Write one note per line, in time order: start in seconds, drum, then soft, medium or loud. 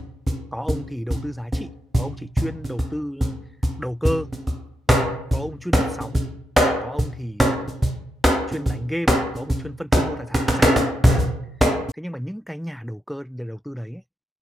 0.27 cajon bass soft
0.27 cajon slap soft
0.68 cajon bass soft
0.68 cajon slap soft
1.11 cajon bass soft
1.11 cajon slap soft
1.52 cajon bass soft
1.52 cajon slap soft
1.95 cajon bass soft
1.95 cajon slap soft
2.37 cajon bass soft
2.37 cajon slap soft
2.64 cajon slap soft
2.79 cajon bass soft
2.79 cajon slap soft
3.21 cajon bass soft
3.21 cajon slap soft
3.63 cajon bass soft
3.63 cajon slap soft
4.05 cajon bass soft
4.05 cajon slap soft
4.32 cajon slap soft
4.47 cajon bass soft
4.47 cajon slap soft
4.89 cajon bass soft
4.89 cajon slap medium
5.31 cajon bass soft
5.31 cajon slap soft
5.73 cajon bass soft
5.73 cajon slap medium
6.01 cajon slap soft
6.15 cajon bass soft
6.15 cajon slap soft
6.56 cajon bass soft
6.56 cajon slap medium
6.99 cajon bass soft
6.99 cajon slap soft
7.40 cajon bass soft
7.40 cajon slap medium
7.68 cajon slap soft
7.82 cajon bass soft
7.82 cajon slap soft
8.24 cajon bass soft
8.24 cajon slap medium
8.51 cajon slap soft
8.66 cajon bass soft
8.66 cajon slap soft
9.08 cajon bass soft
9.08 cajon slap medium
9.35 cajon slap soft
9.50 cajon bass soft
9.50 cajon slap soft
9.92 cajon bass soft
9.92 cajon slap medium
10.34 cajon slap medium
10.48 cajon slap medium
10.62 cajon slap medium
10.76 cajon slap medium
11.04 cajon bass medium
11.19 cajon bass soft
11.61 cajon bass soft
11.61 cajon slap medium
11.89 cajon slap soft